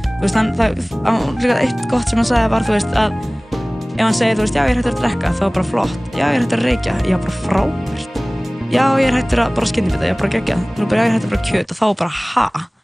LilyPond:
<<
  \new Staff \with { instrumentName = "Tine electric piano" } { \time 4/4 \key c \minor \tempo 4 = 104 g''8 f''8 r4 r16 g''16 bes''16 g''16 aes''8 f''16 d''16 | ees''16 g''16 aes''16 f''16 ees''16 aes''16 r2 r8 | r16 c''16 aes'16 bes'16 c''16 f'16 r2 f''8 | <d'' ees''>4 f''4. r4 f''8 |
ees''4 f''4. r4 f''8 | }
  \new Staff \with { instrumentName = "Tine electric piano" } { \time 4/4 \key c \minor r16 <c f bes ees' aes'>8. r8 <c f bes ees' aes'>8. r16 <c f bes ees' g'>8. r8 <c f bes ees' f'>16~ | <c f bes ees' f'>8 r16 <c f bes ees' aes'>8. r8 <c f bes ees' g'>8. r16 <c f bes ees' f'>8. r16 | r16 <c f bes ees' aes'>8. r8 <c f bes ees' f'>8. r16 <c f bes ees' aes'>8. r8 <c f bes ees' f'>16~ | <c f bes ees' f'>8 r16 <c f bes ees' aes'>8. r8 <c f bes ees' aes'>8. r16 <c f bes ees' aes'>8. r16 |
r16 <c f bes ees' aes'>8. r8 <c f bes ees' aes'>8. r16 <c f bes ees' f'>8. r8 <c f bes ees' aes'>16 | }
  \new Staff \with { instrumentName = "String section" } { \time 4/4 \key c \minor r1 | <aes bes ees' c''>1~ | <aes bes ees' c''>1~ | <aes bes ees' c''>1~ |
<aes bes ees' c''>1 | }
  \new Staff \with { instrumentName = "Fingered electric bass" } { \clef bass \time 4/4 \key c \minor bes,,8. f,8. d,16 r16 bes,,8 r16 bes,8 g,,16 aes,,16 bes,,16 | bes,,8. f,8. d,16 r16 bes,,8 r16 bes,8. aes,,8 | bes,,8. f,8. d,16 r16 bes,,8 r16 bes,8. aes,,8 | bes,,8. f,8. d,16 r16 bes,,8 r16 bes,8. aes,,8 |
bes,,8. f,8. d,16 r16 bes,,8 r16 bes,8. aes,,16 bes,,16 | }
  \new DrumStaff \with { instrumentName = "Drums" } \drummode { \time 4/4 <hh bd>8 hh8 <hh bd>8 hh8 <hh sn>8 hh8 hh8 <hh bd>8 | <hh bd>8 hh8 <hh bd>8 hh8 <hh sn>8 hh8 hh8 hh8 | <hh bd>8 hh8 <hh bd>8 hh8 <hh sn>8 hh8 hh8 <hh bd>8 | <hh bd>8 hh8 <hh bd>8 hh8 <hh sn>8 hh8 hh8 hh8 |
<hh bd>8 hh8 <hh bd>8 hh8 <hh sn>8 hh8 hh16 sn16 <hh bd>8 | }
>>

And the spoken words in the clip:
veist, hann, það, hann, líka eitt gott sem hann sagði var, þú veist, að ef hann segir, þú veist, já, ég er hættur að drekka, þá er bara flott. Já, ég er hættur að reykja, já, bara frábært. Já, ég er hættur að bara skyndibita, já, bara gegja og bara, já, ég er hættur bara að kjöt og þá bara ha,